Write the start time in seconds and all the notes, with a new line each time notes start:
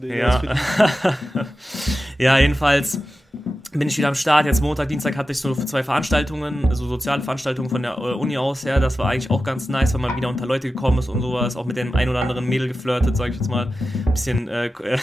0.27 taiko, taiko high
0.68 taiko high
0.81 taiko high
1.22 taiko high
1.35 taiko high
1.74 taiko high
1.86 taiko, taiko high
2.28 taiko high
2.40 taiko, taiko high
2.80 taiko high
2.94 taiko high
3.34 taiko high
3.46 taiko high
3.86 taiko high
3.99 taiko high
4.40 taiko high
4.52 taiko, taiko high
4.93 taiko high
5.05 taiko high
5.46 taiko high
5.58 taiko high
5.98 taiko high
6.11 taiko, taiko high
6.51 taiko high
6.64 taiko, taiko high
7.05 taiko high
7.17 taiko high
7.58 taiko high
7.72 taiko high
7.97 taiko high
8.11 taiko high
8.23 taiko high
8.64 taiko high
8.76 taiko, taiko high
9.04 taiko low-mid, taiko high
9.17 taiko high
9.30 taiko low-mid, taiko high
9.56 taiko high
9.69 taiko high
9.82 taiko, taiko low-mid, taiko high
10.09 taiko rim, taiko high
10.21 taiko high
10.35 taiko high
10.75 taiko high
10.88 taiko, taiko high
11.14 taiko mid, taiko high
11.29 taiko high
11.41 taiko mid, taiko high
11.68 taiko high
11.82 taiko high
11.94 taiko, taiko mid, taiko high
12.22 taiko rim, taiko high
12.36 taiko high
12.48 taiko high
12.75 taiko high
13.01 taiko, taiko high
13.15 taiko low-mid
13.28 taiko high
13.40 taiko low-mid, taiko high
13.54 taiko low-mid, taiko high
13.67 taiko low-mid
13.81 taiko low-mid, taiko high
13.94 taiko low-mid, taiko high
14.07 taiko, taiko low-mid, taiko high
14.33 taiko low-mid, taiko high